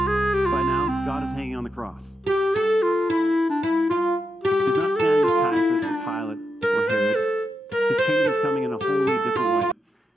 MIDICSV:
0, 0, Header, 1, 4, 480
1, 0, Start_track
1, 0, Tempo, 545455
1, 1748, Time_signature, 4, 2, 24, 8
1, 8550, End_track
2, 0, Start_track
2, 0, Title_t, "Clarinet"
2, 0, Program_c, 0, 71
2, 63, Note_on_c, 0, 68, 89
2, 295, Note_on_c, 0, 67, 91
2, 308, Note_off_c, 0, 68, 0
2, 403, Note_on_c, 0, 65, 82
2, 417, Note_off_c, 0, 67, 0
2, 777, Note_on_c, 0, 60, 77
2, 790, Note_off_c, 0, 65, 0
2, 1262, Note_off_c, 0, 60, 0
2, 1991, Note_on_c, 0, 67, 88
2, 2240, Note_on_c, 0, 69, 97
2, 2253, Note_off_c, 0, 67, 0
2, 2485, Note_on_c, 0, 65, 83
2, 2498, Note_off_c, 0, 69, 0
2, 2726, Note_on_c, 0, 64, 90
2, 2739, Note_off_c, 0, 65, 0
2, 3073, Note_off_c, 0, 64, 0
2, 3079, Note_on_c, 0, 62, 73
2, 3200, Note_on_c, 0, 64, 81
2, 3213, Note_off_c, 0, 62, 0
2, 3425, Note_off_c, 0, 64, 0
2, 3430, Note_on_c, 0, 65, 76
2, 3652, Note_off_c, 0, 65, 0
2, 3904, Note_on_c, 0, 67, 89
2, 4366, Note_on_c, 0, 69, 94
2, 4379, Note_off_c, 0, 67, 0
2, 4607, Note_on_c, 0, 65, 102
2, 4621, Note_off_c, 0, 69, 0
2, 4845, Note_off_c, 0, 65, 0
2, 4851, Note_on_c, 0, 64, 78
2, 5097, Note_on_c, 0, 62, 76
2, 5110, Note_off_c, 0, 64, 0
2, 5462, Note_off_c, 0, 62, 0
2, 5834, Note_on_c, 0, 70, 88
2, 6055, Note_on_c, 0, 72, 103
2, 6068, Note_off_c, 0, 70, 0
2, 6294, Note_on_c, 0, 69, 81
2, 6307, Note_off_c, 0, 72, 0
2, 6541, Note_off_c, 0, 69, 0
2, 6796, Note_on_c, 0, 70, 88
2, 7027, Note_on_c, 0, 72, 102
2, 7040, Note_off_c, 0, 70, 0
2, 7287, Note_on_c, 0, 69, 84
2, 7300, Note_off_c, 0, 72, 0
2, 7517, Note_off_c, 0, 69, 0
2, 7768, Note_on_c, 0, 67, 85
2, 7993, Note_on_c, 0, 69, 97
2, 8006, Note_off_c, 0, 67, 0
2, 8245, Note_on_c, 0, 65, 85
2, 8258, Note_off_c, 0, 69, 0
2, 8467, Note_off_c, 0, 65, 0
2, 8473, Note_on_c, 0, 65, 76
2, 8550, Note_off_c, 0, 65, 0
2, 8550, End_track
3, 0, Start_track
3, 0, Title_t, "Oud"
3, 0, Program_c, 1, 24
3, 1994, Note_on_c, 1, 67, 79
3, 2238, Note_off_c, 1, 67, 0
3, 2250, Note_on_c, 1, 69, 79
3, 2724, Note_off_c, 1, 69, 0
3, 2727, Note_on_c, 1, 64, 70
3, 3186, Note_off_c, 1, 64, 0
3, 3197, Note_on_c, 1, 64, 65
3, 3436, Note_off_c, 1, 64, 0
3, 3439, Note_on_c, 1, 65, 59
3, 3657, Note_off_c, 1, 65, 0
3, 3914, Note_on_c, 1, 67, 79
3, 3961, Note_off_c, 1, 67, 0
3, 3972, Note_on_c, 1, 67, 61
3, 4034, Note_off_c, 1, 67, 0
3, 4045, Note_on_c, 1, 67, 66
3, 4100, Note_off_c, 1, 67, 0
3, 4111, Note_on_c, 1, 67, 59
3, 4169, Note_off_c, 1, 67, 0
3, 4179, Note_on_c, 1, 67, 64
3, 4217, Note_off_c, 1, 67, 0
3, 4228, Note_on_c, 1, 67, 56
3, 4301, Note_off_c, 1, 67, 0
3, 4396, Note_on_c, 1, 69, 83
3, 4638, Note_off_c, 1, 69, 0
3, 4647, Note_on_c, 1, 65, 74
3, 4884, Note_off_c, 1, 65, 0
3, 4895, Note_on_c, 1, 64, 74
3, 5119, Note_off_c, 1, 64, 0
3, 5122, Note_on_c, 1, 62, 59
3, 5450, Note_off_c, 1, 62, 0
3, 5830, Note_on_c, 1, 70, 76
3, 6065, Note_off_c, 1, 70, 0
3, 6068, Note_on_c, 1, 72, 80
3, 6514, Note_off_c, 1, 72, 0
3, 6791, Note_on_c, 1, 70, 70
3, 7023, Note_off_c, 1, 70, 0
3, 7027, Note_on_c, 1, 72, 80
3, 7253, Note_off_c, 1, 72, 0
3, 7257, Note_on_c, 1, 69, 63
3, 7485, Note_off_c, 1, 69, 0
3, 7750, Note_on_c, 1, 67, 73
3, 7978, Note_off_c, 1, 67, 0
3, 7982, Note_on_c, 1, 69, 79
3, 8230, Note_off_c, 1, 69, 0
3, 8233, Note_on_c, 1, 65, 72
3, 8448, Note_off_c, 1, 65, 0
3, 8459, Note_on_c, 1, 65, 67
3, 8550, Note_off_c, 1, 65, 0
3, 8550, End_track
4, 0, Start_track
4, 0, Title_t, "Double bass"
4, 0, Program_c, 2, 43
4, 0, Note_on_c, 2, 36, 66
4, 1801, Note_off_c, 2, 36, 0
4, 8550, End_track
0, 0, End_of_file